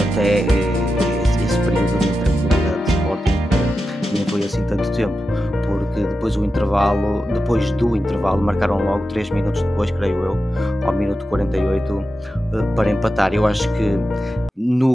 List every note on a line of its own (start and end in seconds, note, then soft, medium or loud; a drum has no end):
0.00 0.25 G1 loud
0.00 0.46 A#2 medium
0.00 0.49 D3 medium
0.00 0.49 F3 medium
0.00 0.45 G3 medium
0.00 0.48 G3 medium
0.00 0.46 A#3 soft
0.00 0.46 A#3 medium
0.00 0.50 A#3 medium
0.00 0.50 D4 medium
0.00 0.21 D#4 medium
0.00 0.46 F4 medium
0.00 0.52 F4 medium
0.00 0.48 G4 medium
0.00 0.48 A#4 medium
0.00 0.51 A#4 medium
0.00 0.52 C5 medium
0.00 0.52 D5 loud
0.11 closed hi-hat soft
0.11 shaker medium
0.24 0.49 A1 medium
0.24 open hi-hat medium
0.24 shaker soft
0.36 closed hi-hat soft
0.36 shaker medium
0.48 1.22 A#1 loud
0.48 1.00 A#2 medium
0.48 2.49 D3 medium
0.48 1.00 D3 medium
0.48 2.49 F3 medium
0.48 0.99 F3 medium
0.48 3.49 A#3 medium
0.48 1.00 A#3 medium
0.48 0.72 D4 medium
0.48 1.00 D4 loud
0.48 4.49 F4 medium
0.48 0.96 A#4 medium
0.48 2.49 A#4 medium
0.48 1.02 A#4 loud
0.48 kick loud
0.48 closed hi-hat medium
0.48 shaker medium
0.61 closed hi-hat soft
0.61 shaker soft
0.73 1.46 A#3 medium
0.73 1.46 D4 medium
0.73 0.98 F4 medium
0.73 closed hi-hat medium
0.73 shaker medium
0.87 closed hi-hat soft
0.87 shaker medium
0.97 1.25 F3 medium
0.97 1.26 A#3 medium
0.97 1.47 F4 medium
0.97 1.46 D5 loud
0.97 snare loud
0.97 shaker medium
1.01 1.25 D4 medium
1.01 1.23 A#4 medium
1.12 closed hi-hat soft
1.12 shaker soft
1.25 1.49 A1 loud
1.25 1.78 F3 soft
1.25 1.77 A#3 medium
1.25 1.75 D4 medium
1.25 1.75 A#4 medium
1.25 kick medium
1.25 closed hi-hat medium
1.25 shaker soft
1.38 closed hi-hat soft
1.38 shaker soft
1.49 2.22 A#1 loud
1.49 1.68 F4 medium
1.49 1.67 C5 medium
1.49 closed hi-hat medium
1.49 shaker medium
1.63 closed hi-hat soft
1.63 shaker soft
1.68 1.76 C5 medium
1.75 1.99 F3 soft
1.75 2.00 A#3 soft
1.75 2.01 D4 medium
1.75 2.23 D4 medium
1.75 2.01 A#4 medium
1.75 2.23 A#4 medium
1.75 closed hi-hat medium
1.87 closed hi-hat medium
1.87 shaker medium
2.00 2.50 F3 medium
2.00 2.51 A#3 medium
2.00 2.51 D4 medium
2.00 2.52 A#4 medium
2.00 snare loud
2.00 shaker medium
2.13 closed hi-hat soft
2.13 shaker medium
2.25 2.50 D2 medium
2.25 kick medium
2.25 open hi-hat medium
2.25 shaker medium
2.37 closed hi-hat soft
2.37 shaker medium
2.50 2.69 D#2 medium
2.50 2.68 D#3 loud
2.50 3.51 D#3 medium
2.50 2.68 F3 loud
2.50 2.68 G3 medium
2.50 3.51 G3 medium
2.50 2.69 A#3 loud
2.50 2.68 D#4 loud
2.50 2.69 F4 loud
2.50 2.69 F4 medium
2.50 3.51 G4 medium
2.50 2.69 G4 loud
2.50 kick loud
2.50 snare loud
2.50 crash medium
2.87 3.06 D#2 medium
2.87 3.05 F3 loud
2.87 3.06 A#3 medium
2.87 3.07 F4 loud
2.87 3.07 G4 medium
2.87 kick loud
2.87 snare loud
3.26 3.44 D#2 loud
3.26 3.45 A#3 medium
3.26 3.44 F4 medium
3.26 3.43 G4 loud
3.26 kick loud
3.26 snare medium
3.51 3.69 A#1 loud
3.51 3.68 A#2 medium
3.51 3.69 D3 medium
3.51 4.52 D3 medium
3.51 3.69 F3 loud
3.51 4.52 F3 medium
3.51 3.69 A#3 medium
3.51 4.52 A#3 medium
3.51 3.69 C4 medium
3.51 4.52 C4 medium
3.51 3.69 C4 medium
3.51 3.70 D4 medium
3.51 3.70 A#4 medium
3.51 kick loud
3.51 snare loud
3.51 crash medium
3.77 snare medium
4.02 snare loud
4.14 snare medium
4.27 snare loud
4.40 snare medium
4.53 5.25 A#1 medium
4.53 4.77 D4 medium
4.53 4.76 A#4 medium
4.78 5.12 D3 soft
4.78 5.12 F3 soft
4.78 5.13 A#3 soft
4.78 5.26 F4 medium
4.78 5.30 D5 loud
5.28 5.52 A1 medium
5.28 5.53 D#4 medium
5.28 5.55 C5 medium
5.53 6.26 A#1 medium
5.53 5.95 D4 medium
5.53 5.94 A#4 medium
5.95 6.03 C5 medium
6.04 6.40 D4 medium
6.04 6.39 A#4 medium
6.29 6.53 A#1 medium
6.54 7.26 C2 medium
6.54 8.27 D#3 soft
6.54 8.27 G3 soft
6.54 8.05 C4 soft
6.54 6.62 D#4 medium
6.54 6.60 C5 medium
6.80 7.28 G4 medium
6.80 7.27 D#5 medium
7.29 7.54 A#1 medium
7.29 7.54 F4 medium
7.29 7.56 D5 medium
7.55 8.28 C2 medium
7.55 8.03 D#4 medium
7.55 8.07 C5 medium
8.05 8.31 C4 medium
8.05 8.40 A4 medium
8.31 9.28 F1 medium
8.31 10.29 F3 soft
8.31 10.29 A3 soft
8.31 8.55 C4 soft
8.54 8.62 C4 medium
8.54 8.60 A4 medium
8.79 9.28 D#4 medium
8.79 9.32 C5 medium
9.31 9.55 A1 medium
9.31 9.38 D4 medium
9.31 9.37 A#4 medium
9.56 10.29 F1 medium
9.56 10.04 C4 medium
9.56 10.04 A4 medium
10.06 10.43 C4 medium
10.06 10.42 A4 medium
10.33 10.58 A#1 medium
10.56 11.30 C2 medium
10.56 10.82 D#4 medium
10.56 10.81 C5 medium
10.82 11.55 F4 medium
10.82 11.61 D5 medium
11.33 11.59 A#1 medium
11.33 12.56 D#3 soft
11.33 12.56 G3 soft
11.33 12.56 C4 soft
11.57 12.31 C2 medium
11.57 12.06 G4 medium
11.57 12.05 D#5 medium
12.35 12.58 A1 medium
12.59 13.32 A#1 medium
12.59 13.85 D3 soft
12.59 13.85 F3 soft
12.59 13.85 A#3 soft
12.59 12.84 D4 medium
12.59 12.86 A#4 medium
12.84 13.32 F4 medium
12.84 13.31 D5 medium
13.34 13.59 A1 medium
13.34 13.59 D#4 medium
13.34 13.61 C5 medium
13.60 14.33 A#1 medium
13.60 14.08 D4 medium
13.60 14.09 A#4 medium
13.86 14.09 D3 soft
13.86 14.09 F3 soft
13.86 14.09 A#3 soft
14.10 14.47 D4 medium
14.10 14.46 A#4 medium
14.36 14.49 A#1 medium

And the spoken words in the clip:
até eh, esse, período de intranquilidade de Sporting eh, nem foi assim tanto tempo, porque depois o intervalo, depois do intervalo, marcaram logo 3 minutos depois, creio eu, ao minuto 48, eh, para empatar. Eu acho que no